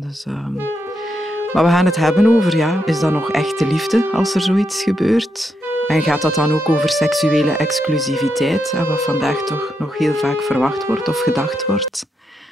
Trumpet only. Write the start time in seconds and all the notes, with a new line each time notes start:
0.59 G#4
0.76 G4
0.95 G#4
1.49 C5
1.55 C5
1.64 C5
1.70 C5
1.78 C5
1.86 C5
2.02 B4
2.75 G4
2.82 F4
2.88 G4
5.62 B4
5.98 C5
6.12 C5
6.68 D5
7.41 C5
7.94 C5
8.13 B4
8.42 B4
8.50 C5
9.21 G4
9.92 G#4
10.63 G4
11.00 B4
11.36 C5
11.44 C5
11.52 C5
11.60 C5
11.67 C5
11.75 C5
11.81 C5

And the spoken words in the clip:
Dus, ehm, Maar we gaan het hebben over, ja, is dat nog echte liefde als er zoiets gebeurt? En gaat dat dan ook over seksuele exclusiviteit, wat vandaag toch nog heel vaak verwacht wordt of gedacht wordt?